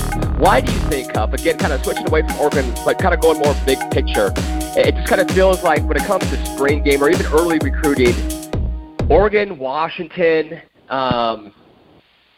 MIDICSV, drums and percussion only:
0, 0, Header, 1, 2, 480
1, 0, Start_track
1, 0, Key_signature, -6, "minor"
1, 0, Tempo, 461538
1, 1193, Time_signature, 4, 2, 24, 8
1, 11272, End_track
2, 0, Start_track
2, 0, Title_t, "Drums"
2, 124, Note_on_c, 9, 42, 51
2, 124, Note_on_c, 9, 76, 68
2, 124, Note_on_c, 9, 82, 45
2, 228, Note_off_c, 9, 42, 0
2, 228, Note_off_c, 9, 76, 0
2, 228, Note_off_c, 9, 82, 0
2, 233, Note_on_c, 9, 36, 125
2, 234, Note_on_c, 9, 42, 59
2, 234, Note_on_c, 9, 82, 30
2, 337, Note_off_c, 9, 36, 0
2, 338, Note_off_c, 9, 42, 0
2, 338, Note_off_c, 9, 82, 0
2, 473, Note_on_c, 9, 46, 108
2, 473, Note_on_c, 9, 76, 81
2, 473, Note_on_c, 9, 82, 74
2, 577, Note_off_c, 9, 46, 0
2, 577, Note_off_c, 9, 76, 0
2, 577, Note_off_c, 9, 82, 0
2, 603, Note_on_c, 9, 36, 63
2, 603, Note_on_c, 9, 42, 50
2, 603, Note_on_c, 9, 82, 44
2, 707, Note_off_c, 9, 36, 0
2, 707, Note_off_c, 9, 42, 0
2, 707, Note_off_c, 9, 82, 0
2, 707, Note_on_c, 9, 38, 116
2, 713, Note_on_c, 9, 36, 121
2, 713, Note_on_c, 9, 46, 63
2, 713, Note_on_c, 9, 82, 33
2, 811, Note_off_c, 9, 38, 0
2, 817, Note_off_c, 9, 36, 0
2, 817, Note_off_c, 9, 46, 0
2, 817, Note_off_c, 9, 82, 0
2, 953, Note_on_c, 9, 46, 110
2, 953, Note_on_c, 9, 82, 75
2, 1057, Note_off_c, 9, 46, 0
2, 1057, Note_off_c, 9, 82, 0
2, 1083, Note_on_c, 9, 42, 58
2, 1083, Note_on_c, 9, 82, 44
2, 1187, Note_off_c, 9, 42, 0
2, 1187, Note_off_c, 9, 82, 0
2, 1193, Note_on_c, 9, 36, 117
2, 1193, Note_on_c, 9, 42, 65
2, 1193, Note_on_c, 9, 82, 35
2, 1297, Note_off_c, 9, 36, 0
2, 1297, Note_off_c, 9, 42, 0
2, 1297, Note_off_c, 9, 82, 0
2, 1433, Note_on_c, 9, 46, 103
2, 1433, Note_on_c, 9, 82, 79
2, 1537, Note_off_c, 9, 46, 0
2, 1537, Note_off_c, 9, 82, 0
2, 1563, Note_on_c, 9, 42, 48
2, 1563, Note_on_c, 9, 82, 45
2, 1667, Note_off_c, 9, 42, 0
2, 1667, Note_off_c, 9, 82, 0
2, 1667, Note_on_c, 9, 38, 109
2, 1673, Note_on_c, 9, 36, 116
2, 1673, Note_on_c, 9, 42, 58
2, 1673, Note_on_c, 9, 82, 32
2, 1771, Note_off_c, 9, 38, 0
2, 1777, Note_off_c, 9, 36, 0
2, 1777, Note_off_c, 9, 42, 0
2, 1777, Note_off_c, 9, 82, 0
2, 1913, Note_on_c, 9, 46, 106
2, 1913, Note_on_c, 9, 82, 78
2, 2017, Note_off_c, 9, 46, 0
2, 2017, Note_off_c, 9, 82, 0
2, 2043, Note_on_c, 9, 42, 52
2, 2043, Note_on_c, 9, 76, 68
2, 2043, Note_on_c, 9, 82, 45
2, 2147, Note_off_c, 9, 42, 0
2, 2147, Note_off_c, 9, 76, 0
2, 2147, Note_off_c, 9, 82, 0
2, 2152, Note_on_c, 9, 36, 119
2, 2153, Note_on_c, 9, 42, 60
2, 2153, Note_on_c, 9, 82, 33
2, 2256, Note_off_c, 9, 36, 0
2, 2257, Note_off_c, 9, 42, 0
2, 2257, Note_off_c, 9, 82, 0
2, 2387, Note_on_c, 9, 38, 56
2, 2393, Note_on_c, 9, 46, 106
2, 2393, Note_on_c, 9, 76, 80
2, 2393, Note_on_c, 9, 82, 77
2, 2491, Note_off_c, 9, 38, 0
2, 2497, Note_off_c, 9, 46, 0
2, 2497, Note_off_c, 9, 76, 0
2, 2497, Note_off_c, 9, 82, 0
2, 2523, Note_on_c, 9, 42, 50
2, 2523, Note_on_c, 9, 82, 46
2, 2627, Note_off_c, 9, 42, 0
2, 2627, Note_off_c, 9, 82, 0
2, 2627, Note_on_c, 9, 38, 115
2, 2632, Note_on_c, 9, 36, 118
2, 2633, Note_on_c, 9, 42, 61
2, 2633, Note_on_c, 9, 82, 33
2, 2731, Note_off_c, 9, 38, 0
2, 2736, Note_off_c, 9, 36, 0
2, 2737, Note_off_c, 9, 42, 0
2, 2737, Note_off_c, 9, 82, 0
2, 2872, Note_on_c, 9, 46, 105
2, 2872, Note_on_c, 9, 82, 78
2, 2976, Note_off_c, 9, 46, 0
2, 2976, Note_off_c, 9, 82, 0
2, 3003, Note_on_c, 9, 42, 59
2, 3003, Note_on_c, 9, 82, 45
2, 3107, Note_off_c, 9, 42, 0
2, 3107, Note_off_c, 9, 82, 0
2, 3112, Note_on_c, 9, 36, 110
2, 3113, Note_on_c, 9, 42, 68
2, 3113, Note_on_c, 9, 82, 36
2, 3216, Note_off_c, 9, 36, 0
2, 3217, Note_off_c, 9, 42, 0
2, 3217, Note_off_c, 9, 82, 0
2, 3353, Note_on_c, 9, 46, 100
2, 3353, Note_on_c, 9, 82, 79
2, 3457, Note_off_c, 9, 46, 0
2, 3457, Note_off_c, 9, 82, 0
2, 3482, Note_on_c, 9, 42, 52
2, 3483, Note_on_c, 9, 82, 46
2, 3586, Note_off_c, 9, 42, 0
2, 3587, Note_off_c, 9, 82, 0
2, 3587, Note_on_c, 9, 38, 106
2, 3592, Note_on_c, 9, 36, 109
2, 3593, Note_on_c, 9, 42, 64
2, 3593, Note_on_c, 9, 82, 34
2, 3691, Note_off_c, 9, 38, 0
2, 3696, Note_off_c, 9, 36, 0
2, 3697, Note_off_c, 9, 42, 0
2, 3697, Note_off_c, 9, 82, 0
2, 3832, Note_on_c, 9, 46, 104
2, 3832, Note_on_c, 9, 82, 84
2, 3936, Note_off_c, 9, 46, 0
2, 3936, Note_off_c, 9, 82, 0
2, 3962, Note_on_c, 9, 42, 53
2, 3962, Note_on_c, 9, 76, 68
2, 3962, Note_on_c, 9, 82, 48
2, 4066, Note_off_c, 9, 42, 0
2, 4066, Note_off_c, 9, 76, 0
2, 4066, Note_off_c, 9, 82, 0
2, 4072, Note_on_c, 9, 42, 62
2, 4072, Note_on_c, 9, 82, 34
2, 4073, Note_on_c, 9, 36, 113
2, 4176, Note_off_c, 9, 42, 0
2, 4176, Note_off_c, 9, 82, 0
2, 4177, Note_off_c, 9, 36, 0
2, 4312, Note_on_c, 9, 46, 101
2, 4312, Note_on_c, 9, 76, 79
2, 4312, Note_on_c, 9, 82, 80
2, 4416, Note_off_c, 9, 46, 0
2, 4416, Note_off_c, 9, 76, 0
2, 4416, Note_off_c, 9, 82, 0
2, 4442, Note_on_c, 9, 42, 52
2, 4442, Note_on_c, 9, 82, 48
2, 4443, Note_on_c, 9, 36, 61
2, 4546, Note_off_c, 9, 42, 0
2, 4546, Note_off_c, 9, 82, 0
2, 4546, Note_on_c, 9, 38, 109
2, 4547, Note_off_c, 9, 36, 0
2, 4552, Note_on_c, 9, 46, 59
2, 4552, Note_on_c, 9, 82, 34
2, 4553, Note_on_c, 9, 36, 116
2, 4650, Note_off_c, 9, 38, 0
2, 4656, Note_off_c, 9, 46, 0
2, 4656, Note_off_c, 9, 82, 0
2, 4657, Note_off_c, 9, 36, 0
2, 4792, Note_on_c, 9, 46, 98
2, 4792, Note_on_c, 9, 82, 81
2, 4896, Note_off_c, 9, 46, 0
2, 4896, Note_off_c, 9, 82, 0
2, 4922, Note_on_c, 9, 42, 62
2, 4922, Note_on_c, 9, 82, 47
2, 5026, Note_off_c, 9, 42, 0
2, 5026, Note_off_c, 9, 82, 0
2, 5032, Note_on_c, 9, 42, 71
2, 5032, Note_on_c, 9, 82, 37
2, 5033, Note_on_c, 9, 36, 111
2, 5136, Note_off_c, 9, 42, 0
2, 5136, Note_off_c, 9, 82, 0
2, 5137, Note_off_c, 9, 36, 0
2, 5272, Note_on_c, 9, 46, 99
2, 5272, Note_on_c, 9, 82, 81
2, 5376, Note_off_c, 9, 46, 0
2, 5376, Note_off_c, 9, 82, 0
2, 5402, Note_on_c, 9, 42, 54
2, 5402, Note_on_c, 9, 82, 48
2, 5506, Note_off_c, 9, 42, 0
2, 5506, Note_off_c, 9, 82, 0
2, 5507, Note_on_c, 9, 38, 115
2, 5513, Note_on_c, 9, 36, 109
2, 5513, Note_on_c, 9, 42, 63
2, 5513, Note_on_c, 9, 82, 35
2, 5611, Note_off_c, 9, 38, 0
2, 5617, Note_off_c, 9, 36, 0
2, 5617, Note_off_c, 9, 42, 0
2, 5617, Note_off_c, 9, 82, 0
2, 5753, Note_on_c, 9, 46, 98
2, 5753, Note_on_c, 9, 82, 82
2, 5857, Note_off_c, 9, 46, 0
2, 5857, Note_off_c, 9, 82, 0
2, 5883, Note_on_c, 9, 42, 55
2, 5883, Note_on_c, 9, 76, 66
2, 5883, Note_on_c, 9, 82, 47
2, 5987, Note_off_c, 9, 42, 0
2, 5987, Note_off_c, 9, 76, 0
2, 5987, Note_off_c, 9, 82, 0
2, 5993, Note_on_c, 9, 36, 113
2, 5993, Note_on_c, 9, 42, 67
2, 5993, Note_on_c, 9, 82, 33
2, 6097, Note_off_c, 9, 36, 0
2, 6097, Note_off_c, 9, 42, 0
2, 6097, Note_off_c, 9, 82, 0
2, 6227, Note_on_c, 9, 38, 57
2, 6233, Note_on_c, 9, 46, 100
2, 6233, Note_on_c, 9, 76, 76
2, 6233, Note_on_c, 9, 82, 82
2, 6331, Note_off_c, 9, 38, 0
2, 6337, Note_off_c, 9, 46, 0
2, 6337, Note_off_c, 9, 76, 0
2, 6337, Note_off_c, 9, 82, 0
2, 6363, Note_on_c, 9, 42, 54
2, 6363, Note_on_c, 9, 82, 48
2, 6467, Note_off_c, 9, 42, 0
2, 6467, Note_off_c, 9, 82, 0
2, 6467, Note_on_c, 9, 38, 114
2, 6473, Note_on_c, 9, 36, 116
2, 6473, Note_on_c, 9, 42, 67
2, 6473, Note_on_c, 9, 82, 35
2, 6571, Note_off_c, 9, 38, 0
2, 6577, Note_off_c, 9, 36, 0
2, 6577, Note_off_c, 9, 42, 0
2, 6577, Note_off_c, 9, 82, 0
2, 6713, Note_on_c, 9, 46, 100
2, 6713, Note_on_c, 9, 82, 84
2, 6817, Note_off_c, 9, 46, 0
2, 6817, Note_off_c, 9, 82, 0
2, 6843, Note_on_c, 9, 42, 63
2, 6843, Note_on_c, 9, 82, 48
2, 6947, Note_off_c, 9, 42, 0
2, 6947, Note_off_c, 9, 82, 0
2, 6952, Note_on_c, 9, 42, 71
2, 6952, Note_on_c, 9, 82, 36
2, 6953, Note_on_c, 9, 36, 112
2, 7056, Note_off_c, 9, 42, 0
2, 7056, Note_off_c, 9, 82, 0
2, 7057, Note_off_c, 9, 36, 0
2, 7192, Note_on_c, 9, 46, 102
2, 7192, Note_on_c, 9, 82, 80
2, 7296, Note_off_c, 9, 46, 0
2, 7296, Note_off_c, 9, 82, 0
2, 7322, Note_on_c, 9, 42, 54
2, 7322, Note_on_c, 9, 82, 45
2, 7426, Note_off_c, 9, 42, 0
2, 7426, Note_off_c, 9, 82, 0
2, 7427, Note_on_c, 9, 38, 117
2, 7432, Note_on_c, 9, 42, 65
2, 7432, Note_on_c, 9, 82, 34
2, 7433, Note_on_c, 9, 36, 113
2, 7531, Note_off_c, 9, 38, 0
2, 7536, Note_off_c, 9, 42, 0
2, 7536, Note_off_c, 9, 82, 0
2, 7537, Note_off_c, 9, 36, 0
2, 7673, Note_on_c, 9, 46, 104
2, 7673, Note_on_c, 9, 82, 83
2, 7777, Note_off_c, 9, 46, 0
2, 7777, Note_off_c, 9, 82, 0
2, 7803, Note_on_c, 9, 42, 56
2, 7803, Note_on_c, 9, 76, 65
2, 7803, Note_on_c, 9, 82, 48
2, 7907, Note_off_c, 9, 42, 0
2, 7907, Note_off_c, 9, 76, 0
2, 7907, Note_off_c, 9, 82, 0
2, 7913, Note_on_c, 9, 36, 116
2, 7913, Note_on_c, 9, 42, 67
2, 7913, Note_on_c, 9, 82, 35
2, 8017, Note_off_c, 9, 36, 0
2, 8017, Note_off_c, 9, 42, 0
2, 8017, Note_off_c, 9, 82, 0
2, 8153, Note_on_c, 9, 46, 96
2, 8153, Note_on_c, 9, 76, 70
2, 8153, Note_on_c, 9, 82, 80
2, 8257, Note_off_c, 9, 46, 0
2, 8257, Note_off_c, 9, 76, 0
2, 8257, Note_off_c, 9, 82, 0
2, 8283, Note_on_c, 9, 36, 60
2, 8283, Note_on_c, 9, 42, 55
2, 8283, Note_on_c, 9, 82, 48
2, 8387, Note_off_c, 9, 36, 0
2, 8387, Note_off_c, 9, 42, 0
2, 8387, Note_off_c, 9, 82, 0
2, 8388, Note_on_c, 9, 38, 116
2, 8393, Note_on_c, 9, 36, 116
2, 8394, Note_on_c, 9, 46, 60
2, 8394, Note_on_c, 9, 82, 35
2, 8492, Note_off_c, 9, 38, 0
2, 8497, Note_off_c, 9, 36, 0
2, 8498, Note_off_c, 9, 46, 0
2, 8498, Note_off_c, 9, 82, 0
2, 8633, Note_on_c, 9, 46, 103
2, 8633, Note_on_c, 9, 82, 82
2, 8737, Note_off_c, 9, 46, 0
2, 8737, Note_off_c, 9, 82, 0
2, 8764, Note_on_c, 9, 42, 64
2, 8764, Note_on_c, 9, 82, 49
2, 8868, Note_off_c, 9, 42, 0
2, 8868, Note_off_c, 9, 82, 0
2, 8873, Note_on_c, 9, 36, 110
2, 8977, Note_off_c, 9, 36, 0
2, 9353, Note_on_c, 9, 36, 108
2, 9457, Note_off_c, 9, 36, 0
2, 11272, End_track
0, 0, End_of_file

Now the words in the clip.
Why do you think, Huff? Again, kind of switching away from Oregon, but kind of going more big picture. It just kind of feels like when it comes to spring game or even early recruiting, Oregon, Washington, um,